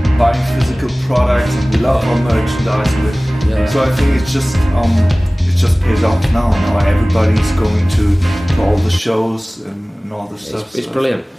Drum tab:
HH |x-oxx-oxx-oxx-ox|x-oxx-oxx-oxx-ox|x-oxx-oxx-oxx-ox|x-oxx-oxx-oxx-ox|
SD |----o-------o---|---oo-------o---|----o-------o---|----o-------o---|
BD |o---o---o---o---|o---o---o---o---|o---o---o---o---|o---o---o---o---|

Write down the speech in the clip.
buying physical products and we love Yeah. our merchandise and we Yeah, yeah. so i think it's just um it just pays off now now everybody's going to to all the shows and, and all the stuff it's, it's so- brilliant.